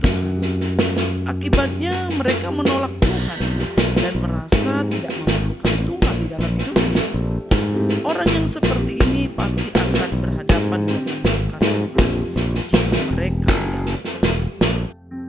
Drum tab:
CC |----------------|x---------------|----------------|----------------|
SD |o-oooo--o-ooo-o-|o-oooo--o-ooo-o-|o-oooo--o-ooo-o-|o-oooo--o-ooo-o-|
BD |o-------o-------|o-------o-------|o-------o-------|o-------o-------|

CC |----------------|
SD |o-oooo--o-ooo-o-|
BD |o-------o-------|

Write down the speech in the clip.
Tuhan. Akibatnya, mereka menolak Tuhan dan merasa tidak memerlukan Tuhan di dalam hidupnya. Orang yang seperti ini pasti akan berhadapan dengan murka Tuhan jika mereka tidak bertobat.